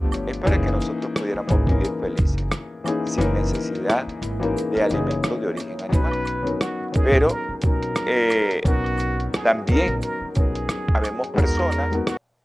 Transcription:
Already playing: upright bass G1, felt piano F3 A3 B3 D4 G4 F5
0.12 felt piano C#5, closed hi-hat, high woodblock, shaker
0.33 closed hi-hat
0.45 upright bass F#1, felt piano E3 G#3 C#4 D#4 G#4, kick, closed hi-hat, shaker
0.52 felt piano A#3
0.68 closed hi-hat
0.80 closed hi-hat, shaker
1.02 closed hi-hat
1.16 cross-stick, closed hi-hat, shaker
1.34 muted upright bass stroke
1.47 upright bass G#1, felt piano E3 A#3 C#4 D#4, kick, closed hi-hat, shaker
1.51 felt piano G#4
1.67 felt piano E3 A#3 C#4 D#4, kick, closed hi-hat
1.71 felt piano A#4
1.84 closed hi-hat, shaker
2.03 muted upright bass stroke
2.17 upright bass F#1, kick, closed hi-hat, shaker
2.38 closed hi-hat
2.52 cross-stick, closed hi-hat, shaker
2.84 felt piano E3 A#3 C#4 D#4, closed hi-hat, high woodblock, shaker
2.88 felt piano G#4
3.07 closed hi-hat
3.18 upright bass F#1, felt piano E3 A#3 C#4 D#4 A#4, closed hi-hat, shaker
3.53 closed hi-hat, shaker
3.75 closed hi-hat
3.90 cross-stick, closed hi-hat, shaker
4.07 muted upright bass stroke, closed hi-hat
4.22 upright bass G#1, tine electric piano E4, closed hi-hat, shaker
4.39 felt piano E3 A#3 C#4 D#4, tine electric piano F#4, closed hi-hat
4.44 felt piano A#4
4.56 tine electric piano G#4, closed hi-hat, shaker
4.75 tine electric piano A#4, muted upright bass stroke, closed hi-hat
4.89 upright bass F#1, felt piano E3 A#3 C#4 D#4, tine electric piano D#5, closed hi-hat, shaker
4.94 felt piano G#4
5.09 tine electric piano C#5, closed hi-hat
5.23 cross-stick, closed hi-hat, shaker
5.57 closed hi-hat, high woodblock, shaker
5.79 closed hi-hat
5.89 upright bass B1, felt piano F#3 B3 C#4 D#4, kick
5.93 felt piano B4, muted trumpet B4, closed hi-hat, shaker
6.11 closed hi-hat, high woodblock
6.25 closed hi-hat, high woodblock, shaker
6.43 felt piano F#3 B3 C#4 D#4
6.47 felt piano A#4, closed hi-hat
6.61 muted trumpet F#4, cross-stick, closed hi-hat, shaker
6.92 felt piano F#3 B3 C#4 D#4 A#4, muted trumpet G#4, kick, closed hi-hat, shaker
7.12 upright bass A#1, kick, closed hi-hat
7.29 muted trumpet A#4, closed hi-hat, shaker
7.49 muted upright bass stroke
7.62 upright bass B1, felt piano F#3 B3 C#4 D#4, muted trumpet A#4, kick, closed hi-hat, shaker
7.66 felt piano A#4
7.83 closed hi-hat
7.96 cross-stick, closed hi-hat, shaker
8.30 closed hi-hat, high woodblock, shaker
8.51 closed hi-hat
8.64 upright bass B1, felt piano F#3 B3 C#4 D#4 A#4, muted trumpet F#4, kick, closed hi-hat, shaker
8.84 closed hi-hat, high woodblock
8.98 closed hi-hat, high woodblock, shaker
9.20 closed hi-hat
9.34 muted trumpet G#4, cross-stick, closed hi-hat, shaker
9.67 felt piano F#3 B3 C#4 D#4, muted trumpet A#4, kick, closed hi-hat, shaker
9.72 felt piano A#4
9.86 upright bass A#1, closed hi-hat
10.02 muted trumpet A#4, closed hi-hat, shaker
10.21 muted upright bass stroke
10.35 upright bass B1, felt piano F#3 B3 C#4 D#4, muted trumpet G#4, kick, closed hi-hat, shaker
10.40 felt piano A#4
10.55 closed hi-hat
10.69 cross-stick, closed hi-hat, shaker
10.88 kick
11.04 closed hi-hat, high woodblock, shaker
11.24 closed hi-hat
11.34 felt piano G#3 B3 D#4 F#4
11.38 upright bass E2, felt piano A#4, muted trumpet A#4, kick, closed hi-hat, shaker
11.57 closed hi-hat, high woodblock
11.71 closed hi-hat, high woodblock, shaker
11.91 felt piano G#3 B3 D#4 F#4, closed hi-hat
11.95 felt piano A#4
12.07 muted trumpet F#4, cross-stick, closed hi-hat, shaker

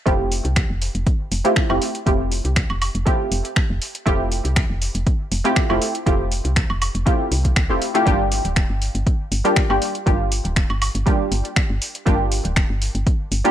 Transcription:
0.06 fm bass F1, synth stab A3 C4 E4 F4 G4, kick, closed hi-hat
0.32 open hi-hat
0.45 fm bass C2, closed hi-hat
0.56 finger snap, kick, closed hi-hat
0.70 fm bass F1
0.82 open hi-hat
0.95 fm bass F1, closed hi-hat
1.07 kick, closed hi-hat
1.32 fm bass F1, open hi-hat
1.44 synth stab A3 C4 E4 F4 G4, closed hi-hat
1.56 finger snap, kick
1.69 fm bass F1, synth stab A3 C4 E4 F4 G4, high woodblock
1.82 open hi-hat
1.95 closed hi-hat
2.06 fm bass F1, synth stab A3 C4 E4 F4 G4, kick, closed hi-hat
2.32 open hi-hat
2.45 fm bass C2, closed hi-hat
2.56 finger snap, kick, closed hi-hat
2.70 fm bass F1, high woodblock
2.82 open hi-hat, high woodblock
2.95 fm bass F1, closed hi-hat
3.06 synth stab A3 C4 E4 F4 G4, kick, closed hi-hat
3.32 fm bass F1, open hi-hat
3.45 closed hi-hat
3.56 finger snap, kick
3.70 fm bass F1
3.82 open hi-hat
3.95 closed hi-hat
4.06 fm bass F1, synth stab A3 C4 E4 F4 G4, kick, closed hi-hat
4.32 open hi-hat
4.45 fm bass C2, closed hi-hat
4.56 finger snap, kick, closed hi-hat
4.70 fm bass F1
4.82 open hi-hat
4.95 fm bass F1, closed hi-hat
5.07 kick, closed hi-hat
5.32 fm bass F1, open hi-hat
5.44 synth stab A3 C4 E4 F4 G4, closed hi-hat
5.56 finger snap, kick
5.69 fm bass F1, synth stab A3 C4 E4 F4 G4, high woodblock
5.82 open hi-hat
5.95 closed hi-hat
6.06 fm bass F1, synth stab A3 C4 E4 F4 G4, kick, closed hi-hat
6.32 open hi-hat
6.45 fm bass C2, closed hi-hat
6.56 finger snap, kick, closed hi-hat
6.70 fm bass F1, high woodblock
6.82 open hi-hat, high woodblock
6.95 fm bass F1, closed hi-hat
7.06 synth stab A3 C4 E4 F4 G4, kick, closed hi-hat
7.32 fm bass C2, open hi-hat
7.45 kick, closed hi-hat
7.56 finger snap, kick, closed hi-hat
7.69 fm bass F1, synth stab A3 C4 E4 F4 G4
7.82 open hi-hat
7.94 synth stab A3 C4 E4 F4 G4, closed hi-hat
8.06 fm bass G1, synth stab G3 A#3 D4 F4 G4, kick, closed hi-hat
8.32 open hi-hat
8.45 fm bass D1, closed hi-hat
8.56 finger snap, kick, closed hi-hat
8.70 fm bass G1
8.82 open hi-hat
8.95 fm bass G1, closed hi-hat
9.07 kick, closed hi-hat
9.32 fm bass G1, open hi-hat
9.44 synth stab G3 A#3 D4 F4 G4, closed hi-hat
9.56 finger snap, kick
9.69 fm bass G1, synth stab G3 A#3 D4 F4 G4, high woodblock
9.82 open hi-hat
9.95 closed hi-hat
10.06 fm bass G1, synth stab G3 A#3 D4 F4 G4, kick, closed hi-hat
10.32 open hi-hat
10.45 fm bass D1, closed hi-hat
10.56 finger snap, kick, closed hi-hat
10.70 fm bass G1, high woodblock
10.82 open hi-hat, high woodblock
10.95 fm bass G1, closed hi-hat
11.06 synth stab G3 A#3 D4 F4 G4, kick, closed hi-hat
11.32 fm bass G1, open hi-hat
11.45 closed hi-hat
11.56 finger snap, kick
11.70 fm bass G1
11.82 open hi-hat
11.95 closed hi-hat
12.06 fm bass G1, synth stab G3 A#3 D4 F4 G4, kick, closed hi-hat
12.32 open hi-hat
12.45 fm bass D1, closed hi-hat
12.56 finger snap, kick, closed hi-hat
12.70 fm bass G1
12.82 open hi-hat
12.95 fm bass G1, closed hi-hat
13.07 kick, closed hi-hat
13.32 fm bass G1, open hi-hat
13.44 synth stab G3 A#3 D4 F4 G4, closed hi-hat

